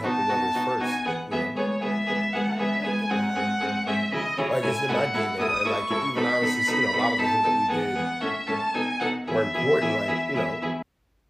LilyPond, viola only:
\new Staff \with { instrumentName = "Viola" } { \time 3/4 \key e \major \tempo 4 = 117 dis'8 dis'8 dis'8 dis'8 b8 b8 | b8 b8 b8 b8 b8 b8 | bis8 bis8 bis8 bis8 e'8 e'8 | e'8 e'8 e'8 e'8 e'8 e'8 |
dis'8 dis'8 dis'8 dis'8 dis'8 dis'8 | b8 b8 cis'8 cis'8 dis'8 dis'8 | e'8 e'8 e'8 e'8 e'8 e'8 | }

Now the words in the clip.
helping others first, you know. Mm-hmm. I I get that. like it's in my DNA, right? Like, and even obviously, you know, a lot of the things that we did were important. Like, you know,